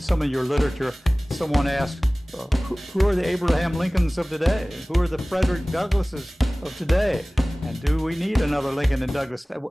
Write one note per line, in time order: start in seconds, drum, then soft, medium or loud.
0.09 kick medium
0.09 closed hi-hat medium
0.21 closed hi-hat soft
0.34 open hi-hat medium
0.45 closed hi-hat medium
0.57 kick medium
0.57 snare medium
0.57 high conga medium
0.70 closed hi-hat soft
0.82 open hi-hat medium
0.94 closed hi-hat soft
1.06 kick loud
1.06 closed hi-hat medium
1.06 muted conga medium
1.19 closed hi-hat soft
1.31 open hi-hat medium
1.31 muted conga medium
1.31 low conga medium
1.43 closed hi-hat soft
1.54 kick loud
1.54 snare loud
1.54 high conga medium
1.68 closed hi-hat soft
1.79 open hi-hat medium
1.79 high conga medium
1.92 closed hi-hat soft
2.03 kick medium
2.03 closed hi-hat medium
2.15 closed hi-hat soft
2.28 open hi-hat medium
2.40 closed hi-hat soft
2.52 kick loud
2.52 snare loud
2.52 high conga medium
2.65 closed hi-hat soft
2.77 open hi-hat medium
2.88 closed hi-hat soft
3.00 kick loud
3.00 closed hi-hat medium
3.00 muted conga medium
3.12 closed hi-hat soft
3.24 open hi-hat medium
3.24 muted conga medium
3.37 closed hi-hat soft
3.48 kick loud
3.48 snare loud
3.48 high conga medium
3.61 closed hi-hat soft
3.73 open hi-hat medium
3.73 high conga medium
3.85 closed hi-hat soft
3.97 kick medium
3.97 closed hi-hat medium
4.09 closed hi-hat soft
4.22 open hi-hat medium
4.34 closed hi-hat medium
4.46 kick loud
4.46 snare medium
4.46 high conga medium
4.58 closed hi-hat soft
4.71 open hi-hat medium
4.82 closed hi-hat soft
4.94 kick loud
4.94 closed hi-hat medium
4.94 muted conga soft
5.06 closed hi-hat soft
5.18 open hi-hat medium
5.18 muted conga medium
5.18 low conga medium
5.31 closed hi-hat soft
5.43 kick loud
5.43 snare loud
5.43 high conga medium
5.55 closed hi-hat soft
5.67 open hi-hat medium
5.67 high conga medium
5.79 closed hi-hat soft
5.91 kick medium
5.91 closed hi-hat medium
6.03 closed hi-hat soft
6.16 open hi-hat medium
6.16 muted conga soft
6.28 closed hi-hat soft
6.41 kick loud
6.41 snare medium
6.41 high conga medium
6.53 closed hi-hat soft
6.65 open hi-hat medium
6.77 closed hi-hat soft
6.89 kick loud
6.89 closed hi-hat medium
6.89 muted conga medium
7.01 closed hi-hat soft
7.13 open hi-hat medium
7.13 muted conga medium
7.25 closed hi-hat soft
7.38 kick loud
7.38 snare loud
7.38 high conga medium
7.50 closed hi-hat soft
7.62 open hi-hat soft
7.62 high conga medium
7.75 closed hi-hat soft
7.87 kick loud
7.87 closed hi-hat medium
7.99 closed hi-hat soft
8.11 open hi-hat medium
8.11 muted conga soft
8.23 closed hi-hat medium
8.35 kick loud
8.35 snare loud
8.35 high conga medium
8.48 closed hi-hat soft
8.60 open hi-hat medium
8.72 closed hi-hat soft
8.83 kick loud
8.83 closed hi-hat medium
8.83 muted conga medium
8.96 closed hi-hat soft
9.08 open hi-hat medium
9.08 muted conga medium
9.08 low conga medium
9.21 closed hi-hat soft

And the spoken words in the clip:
some of your literature. Someone asked, uh, who, "Who are the Abraham Lincolns of today? Who are the Frederick Douglasses of today?" And do we need another Lincoln and Douglass?